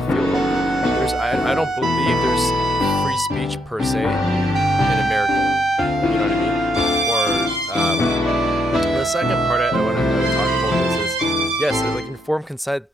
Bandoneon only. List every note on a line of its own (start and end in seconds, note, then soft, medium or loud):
0.34 1.78 F#5 loud
1.82 3.27 B5 loud
4.55 5.82 G5 loud
5.79 6.24 F5 loud
6.28 7.47 F5 medium
8.26 8.76 D5 medium
8.75 9.76 E5 loud
9.74 11.18 C5 medium
11.72 11.94 A4 medium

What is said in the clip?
field out there. There's I I don't believe there's free speech per se in America. You know what I mean? Or um, the second part I, I want to I would talk about this is yes, like informed consent